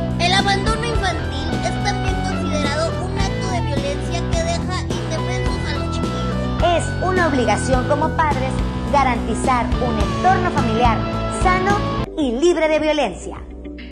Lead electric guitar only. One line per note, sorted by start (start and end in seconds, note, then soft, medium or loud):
0.36 0.67 B4 medium
0.64 0.93 D5 medium
0.94 1.24 E5 medium
1.19 1.47 G5 medium
1.49 1.75 F#5 medium
1.76 2.04 F#5 medium
2.05 2.36 F#5 medium
2.32 2.87 E5 medium
2.89 2.97 D5 medium
3.17 3.59 B4 medium
3.59 3.71 A4 medium
5.19 5.47 B4 medium
5.48 5.77 B4 medium
5.76 6.31 E5 medium
6.32 6.61 D5 medium
6.59 9.39 F#5 loud
9.74 10.02 D5 medium
10.02 10.28 C#5 loud
10.29 10.37 C#5 loud
10.59 11.00 E5 medium
11.02 11.44 E5 loud
11.45 11.70 C#5 medium
11.74 11.99 C#5 medium
12.00 12.04 C5 medium